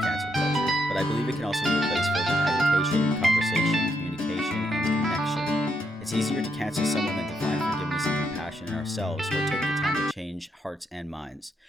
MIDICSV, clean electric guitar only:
0, 0, Header, 1, 2, 480
1, 0, Start_track
1, 0, Key_signature, 2, "major"
1, 0, Tempo, 319489
1, 74, Time_signature, 4, 2, 24, 8
1, 15188, End_track
2, 0, Start_track
2, 0, Title_t, "Clean electric guitar"
2, 0, Program_c, 0, 27
2, 43, Note_on_c, 0, 78, 102
2, 508, Note_off_c, 0, 78, 0
2, 514, Note_on_c, 0, 79, 102
2, 823, Note_off_c, 0, 79, 0
2, 829, Note_on_c, 0, 83, 96
2, 1009, Note_off_c, 0, 83, 0
2, 1027, Note_on_c, 0, 83, 103
2, 1961, Note_off_c, 0, 83, 0
2, 2302, Note_on_c, 0, 81, 95
2, 2473, Note_off_c, 0, 81, 0
2, 2485, Note_on_c, 0, 77, 95
2, 2739, Note_on_c, 0, 81, 98
2, 2768, Note_off_c, 0, 77, 0
2, 2931, Note_off_c, 0, 81, 0
2, 2936, Note_on_c, 0, 77, 111
2, 3229, Note_on_c, 0, 81, 108
2, 3233, Note_off_c, 0, 77, 0
2, 3402, Note_on_c, 0, 77, 97
2, 3416, Note_off_c, 0, 81, 0
2, 3705, Note_off_c, 0, 77, 0
2, 3710, Note_on_c, 0, 81, 111
2, 3896, Note_off_c, 0, 81, 0
2, 3902, Note_on_c, 0, 77, 101
2, 4179, Note_off_c, 0, 77, 0
2, 4179, Note_on_c, 0, 74, 106
2, 4370, Note_off_c, 0, 74, 0
2, 4874, Note_on_c, 0, 84, 109
2, 5121, Note_off_c, 0, 84, 0
2, 5127, Note_on_c, 0, 81, 104
2, 5348, Note_off_c, 0, 81, 0
2, 5348, Note_on_c, 0, 84, 91
2, 5611, Note_off_c, 0, 84, 0
2, 5617, Note_on_c, 0, 81, 106
2, 5808, Note_off_c, 0, 81, 0
2, 6594, Note_on_c, 0, 66, 82
2, 6773, Note_off_c, 0, 66, 0
2, 6773, Note_on_c, 0, 64, 78
2, 7071, Note_off_c, 0, 64, 0
2, 7085, Note_on_c, 0, 62, 86
2, 7552, Note_off_c, 0, 62, 0
2, 7577, Note_on_c, 0, 64, 77
2, 7750, Note_off_c, 0, 64, 0
2, 7787, Note_on_c, 0, 62, 83
2, 8042, Note_off_c, 0, 62, 0
2, 8060, Note_on_c, 0, 62, 92
2, 8521, Note_off_c, 0, 62, 0
2, 10476, Note_on_c, 0, 66, 95
2, 10628, Note_off_c, 0, 66, 0
2, 10628, Note_on_c, 0, 64, 88
2, 10952, Note_off_c, 0, 64, 0
2, 10952, Note_on_c, 0, 62, 90
2, 11408, Note_off_c, 0, 62, 0
2, 11429, Note_on_c, 0, 64, 82
2, 11620, Note_off_c, 0, 64, 0
2, 11620, Note_on_c, 0, 62, 84
2, 11868, Note_off_c, 0, 62, 0
2, 11886, Note_on_c, 0, 62, 81
2, 12355, Note_off_c, 0, 62, 0
2, 13812, Note_on_c, 0, 69, 89
2, 13988, Note_off_c, 0, 69, 0
2, 13994, Note_on_c, 0, 67, 90
2, 14284, Note_off_c, 0, 67, 0
2, 14292, Note_on_c, 0, 69, 81
2, 14456, Note_off_c, 0, 69, 0
2, 14462, Note_on_c, 0, 67, 89
2, 14758, Note_off_c, 0, 67, 0
2, 14777, Note_on_c, 0, 69, 106
2, 14939, Note_off_c, 0, 69, 0
2, 14945, Note_on_c, 0, 67, 84
2, 15188, Note_off_c, 0, 67, 0
2, 15188, End_track
0, 0, End_of_file